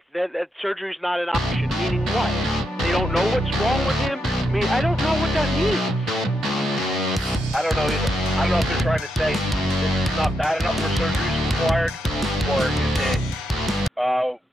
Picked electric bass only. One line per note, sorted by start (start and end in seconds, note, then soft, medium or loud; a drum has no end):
1.35 1.51 B0 medium
1.51 1.69 B0 medium
1.71 1.88 A1 medium
1.89 2.06 B0 medium
2.07 2.41 C#1 medium
2.44 2.61 D1 medium
2.64 muted picked electric bass stroke soft
2.82 2.98 B0 medium
2.98 3.15 B0 medium
3.17 3.33 A1 medium
3.34 3.52 B0 medium
3.52 3.86 C#1 medium
3.88 4.06 D1 medium
4.07 muted picked electric bass stroke soft
4.25 4.42 B0 loud
4.44 4.61 B0 medium
4.63 4.80 A1 medium
4.81 4.98 B0 medium
4.99 5.32 C#1 medium
5.35 5.69 F#1 loud
7.16 7.33 B0 loud
7.35 7.51 B0 medium
7.71 7.88 D1 loud
7.89 8.06 G1 loud
8.07 8.57 F#1 medium
8.62 8.78 B0 loud
8.80 8.96 B0 medium
9.16 9.32 D1 medium
9.33 9.50 G1 loud
9.52 10.02 F#1 loud
10.06 10.23 B0 loud
10.24 10.41 B0 medium
10.60 10.77 D1 medium
10.79 10.96 G1 medium
10.96 11.13 F#1 medium
11.14 11.48 D1 loud
11.50 11.67 B0 loud
11.68 11.85 B0 medium
12.05 12.22 D1 medium
12.24 12.40 G1 medium
12.41 12.58 F#1 medium
12.59 12.93 D1 loud
12.96 13.12 B0 loud
13.13 13.30 B0 medium
13.50 13.67 D1 medium
13.68 13.84 G1 loud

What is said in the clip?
That that surgery's not an option, meaning what? They don't know what's wrong with him. I mean, I don't know what that means. I don't know either. I don't know if they're trying to say it's not bad enough where surgery is required, or is it uh,